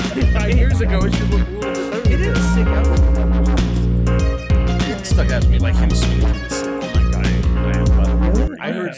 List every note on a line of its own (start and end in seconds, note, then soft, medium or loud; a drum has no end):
0.00 snare medium
0.05 snare loud
0.09 closed hi-hat soft
0.21 0.67 A#1 medium
0.21 0.39 D#5 medium
0.21 kick loud
0.40 snare soft
0.40 closed hi-hat medium
0.52 kick loud
0.52 snare soft
0.52 closed hi-hat medium
0.70 0.81 F2 medium
0.70 closed hi-hat soft
0.83 0.98 A#1 loud
1.01 1.29 A#1 loud
1.01 closed hi-hat medium
1.13 1.25 C#5 medium
1.13 snare loud
1.13 closed hi-hat medium
1.31 1.42 A#1 loud
1.31 1.39 C#5 medium
1.31 snare soft
1.31 closed hi-hat soft
1.62 1.89 C#4 medium
1.62 1.89 G#4 medium
1.62 1.89 A#4 medium
1.62 1.89 C5 loud
1.62 closed hi-hat medium
1.75 closed hi-hat medium
1.93 snare soft
2.05 2.34 A#1 medium
2.05 2.20 C#5 medium
2.05 kick loud
2.23 2.85 A#4 loud
2.23 closed hi-hat medium
2.35 2.64 A#1 loud
2.35 snare loud
2.35 closed hi-hat medium
2.54 closed hi-hat soft
2.66 2.95 C#2 medium
2.66 4.02 C#4 medium
2.66 4.02 G#4 medium
2.66 4.02 A#4 medium
2.66 4.02 C5 medium
2.85 closed hi-hat medium
2.97 3.56 A#1 loud
2.97 kick loud
2.97 closed hi-hat medium
3.15 closed hi-hat soft
3.46 closed hi-hat medium
3.58 4.17 A#1 loud
3.58 snare loud
3.58 closed hi-hat medium
3.76 snare soft
3.76 closed hi-hat soft
4.07 4.34 C#4 medium
4.07 4.34 G#4 medium
4.07 4.34 A#4 medium
4.07 4.34 C5 medium
4.07 closed hi-hat medium
4.19 4.31 D#5 medium
4.19 kick medium
4.19 closed hi-hat medium
4.38 4.46 D#5 medium
4.50 4.79 A#1 medium
4.50 4.70 C#4 loud
4.50 4.70 G#4 medium
4.50 4.70 A#4 medium
4.50 4.70 C5 loud
4.50 kick loud
4.68 4.76 F5 medium
4.68 snare soft
4.68 closed hi-hat medium
4.81 4.92 F5 medium
4.81 snare loud
4.81 closed hi-hat medium
4.99 closed hi-hat soft
5.11 5.57 A#1 medium
5.11 5.29 D#5 medium
5.11 kick loud
5.29 snare soft
5.29 closed hi-hat medium
5.42 kick loud
5.42 snare soft
5.42 closed hi-hat medium
5.60 5.70 F2 medium
5.60 closed hi-hat soft
5.72 5.88 A#1 loud
5.90 6.18 A#1 loud
5.90 5.98 D#5 medium
5.90 closed hi-hat medium
6.03 6.14 D#5 medium
6.03 snare loud
6.03 closed hi-hat medium
6.21 6.32 A#1 loud
6.21 snare soft
6.21 closed hi-hat soft
6.33 6.45 C#5 medium
6.51 6.79 C#4 medium
6.51 6.79 G#4 medium
6.51 6.79 A#4 medium
6.51 6.79 C5 loud
6.51 6.59 C#5 medium
6.51 closed hi-hat medium
6.64 closed hi-hat medium
6.82 6.90 D#5 medium
6.82 snare soft
6.95 7.41 A#1 loud
6.95 7.06 D#5 medium
6.95 kick loud
7.13 closed hi-hat medium
7.25 snare loud
7.25 closed hi-hat medium
7.43 7.85 A#1 medium
7.43 kick medium
7.43 closed hi-hat soft
7.55 8.47 C#4 medium
7.55 8.47 G#4 medium
7.55 8.47 A#4 medium
7.55 8.47 C5 medium
7.74 closed hi-hat medium
7.86 8.46 A#1 loud
7.86 kick loud
7.86 closed hi-hat medium
8.05 closed hi-hat soft
8.35 closed hi-hat soft